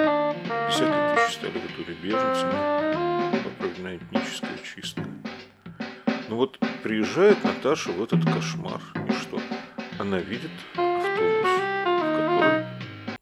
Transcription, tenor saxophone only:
X:1
M:4/4
L:1/16
Q:"Swing" 1/4=146
K:Gm
V:1 name="Tenor saxophone"
D2 F,2 B,2 E2 D2 B,2 z4 | z4 C4 D2 E2 F3 z | z16 | z16 |
z16 | z16 | z8 F2 G2 A2 ^F2 | G2 F2 E2 F2 E2 z6 |]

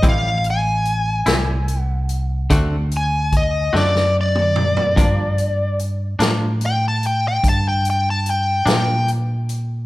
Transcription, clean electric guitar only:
X:1
M:12/8
L:1/8
Q:3/8=49
K:Gm
V:1 name="Clean electric guitar"
[A,,G,C=E] z2 [A,,G,CE] z2 [D,A,C^F] z2 [D,A,CF] z2 | [G,,F,B,D] z2 [G,,F,B,D] z4 z [G,,F,B,D] z2 |]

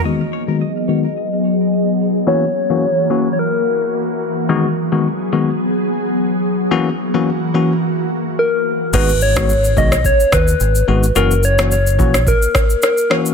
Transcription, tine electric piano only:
X:1
M:4/4
L:1/16
Q:"Swing 16ths" 1/4=108
K:G#m
V:1 name="Tine electric piano"
[D,G,B,F] z2 [D,G,B,F] z2 [D,G,B,F] z8 z | [E,A,CF] z2 [E,A,CF] z2 [E,A,CF] z8 z | [D,G,B,F] z2 [D,G,B,F] z2 [D,G,B,F] z8 z | [E,A,CF] z2 [E,A,CF] z2 [E,A,CF] z8 z |
[D,G,B,F] z2 [D,G,B,F] z2 [D,G,B,F] z6 z [D,G,B,F] z | [E,A,CF] z2 [E,A,CF] z2 [E,A,CF] z6 z [E,A,CF]2 |]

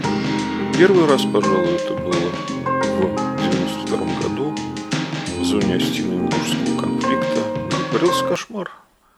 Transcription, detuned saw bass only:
X:1
M:4/4
L:1/8
Q:"Swing 16ths" 1/4=86
K:Fm
V:1 name="Detuned saw bass" clef=bass
F,,,4 A,,, z2 F,,, | F,,,4 z F,,, z F,, | F,,,4 F,,, z2 F,,, |]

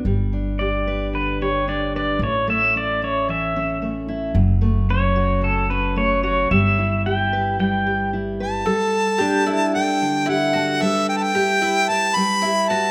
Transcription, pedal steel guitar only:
X:1
M:4/4
L:1/8
Q:1/4=112
K:Glyd
V:1 name="Pedal steel guitar"
z2 d2 B c d d | c e d c e2 z2 | z2 c2 A B c c | e2 g2 g2 z2 |
z8 | z8 |]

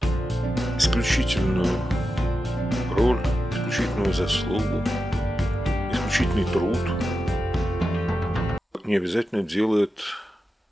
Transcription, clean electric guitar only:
X:1
M:4/4
L:1/16
Q:1/4=112
K:Bb
V:1 name="Clean electric guitar"
F,2 F,2 D2 C2 F,2 D2 F,2 C2 | F,2 F,2 D2 C2 F,2 D2 F,2 B,2 | B,2 B,2 G2 D2 B,2 G2 B,2 F,2 | F,2 A,2 G2 C2 A,2 F G A,2 C2 |]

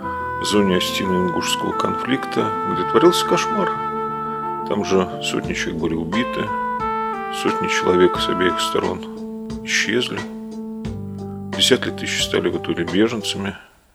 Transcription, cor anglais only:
X:1
M:4/4
L:1/8
Q:1/4=89
K:Ddor
V:1 name="Cor anglais"
B2 c B2 A G A- | A6 z2 | z2 c B A G A2 | E2 z6 |
z8 |]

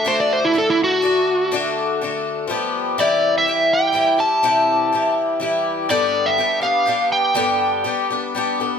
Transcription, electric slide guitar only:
X:1
M:3/4
L:1/16
Q:1/4=123
K:Dmix
V:1 name="Electric slide guitar"
c d c E A E F6 | z12 | [K:C] d3 e3 g4 a2- | a6 z6 |
d3 e3 f4 g2- | g6 z6 |]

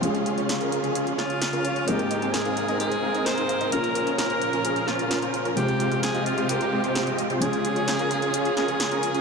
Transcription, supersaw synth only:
X:1
M:4/4
L:1/16
Q:1/4=130
K:Dblyd
V:1 name="Supersaw synth"
[DFA] z [DFA] [DFd]2 [DFB]2 [DFA] [DFA] z [DFd] z2 [DFB] [DFd]2 | [CEABe] z [CEABe] [CEABa]2 [CEABf]2 [CEABe] [CEABc] z [CEABf] [CEABe]2 [CEABf] z [CEABe] | [DFB] z [DFB] [DFd]2 [DFc]2 [DFB] [DFA] z [DFc] [DFB]2 [DFc] z [DFB] | [C,A,CFGc] z [C,A,CFGc] [C,A,CFGf]2 [C,A,CFGe]2 [C,A,CFGc] [C,A,CFGB] z [C,A,CFGe] [C,A,CFGc]2 [C,A,CFGe] z [C,A,CFGc] |
[DFA] z [DFA] [DFd]2 [DFB]2 [DFA] [DFA] z [DFB] [DFA]2 [DFB] z [DFA] |]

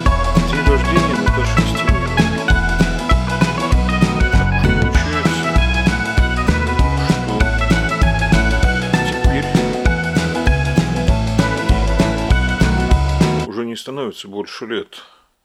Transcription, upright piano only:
X:1
M:4/4
L:1/8
Q:"Swing" 1/4=196
K:E
V:1 name="Upright piano"
[egb] [egb] b [egb] [egb] [egb] [egc'] [egb] | [eac'] [eac'] [ac'] [eac'] [eac'] [eac'] [ec'] [eac'] | [egb] [egb] [egb] [egb] [egb] [egb] [egb] [egb] | [dfb] [dfb] [dfb] [dfb] [dfb] [dfb] [dfb] [dfb] |
[egb] [gb] [gb] [egb] [egb] [egb] [egb] [egb] | [dfb] f d [dfb] [dfb] [dfb] [dfb] [dfb] | [cea] [cea] [ca] [cea] [cea] [cea] [cea] [cea] | [Bdf] [Bdf] [Bf] [Bdf] [Bdf] [Bdf] [Bdf] [Bdf] |
[Beg] [Beg] [Beg] [Beg] [Beg] [Beg] [Beg] [Beg] | [cea] [cea] [cea] [cea] [cef] [cea] [cea] [cea] | [dfb] [dfb] [dfb] [dfb] [dfb] [dfb] [dfb] [dfb] |]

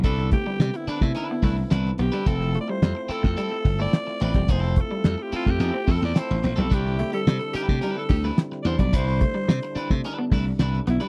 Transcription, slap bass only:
X:1
M:4/4
L:1/16
Q:1/4=108
K:C
V:1 name="Slap bass" clef=bass
C,,3 z C, z2 C, z2 C,,2 C,,2 B,,, z | F,,,3 z F,, z2 F,, z2 G,,,2 z2 A,,, E,,, | F,,,3 z F,, z2 F,, F,, z F,, E,, z A,,, _B,,, =B,,, | C,,3 z C, z2 C, z2 D,,2 z2 E,, B,,, |
C,,3 z C, z2 C, z2 C,,2 C,,2 B,,, z |]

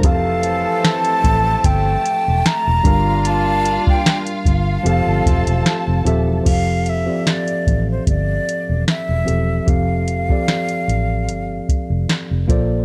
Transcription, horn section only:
X:1
M:4/4
L:1/8
Q:"Swing 16ths" 1/4=75
K:F
V:1 name="Horn section"
[E,CA]6 z [B,DF]- | [B,DF]3 z [A,CF]3 z | z8 | z8 |]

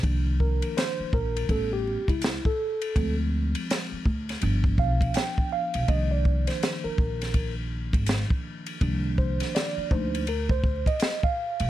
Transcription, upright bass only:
X:1
M:4/4
L:1/16
Q:"Swing 16ths" 1/4=82
K:Cm
V:1 name="Upright bass" clef=bass
C,,4 z2 B,,,2 =A,,,3 ^C,,2 z3 | D,,4 z2 D,,2 G,,,2 =B,,,2 z3 B,,, | C,,4 z2 B,,,4- B,,, A,,,2 z3 | C,,4 z2 D,,4- D,, z4 =B,,, |]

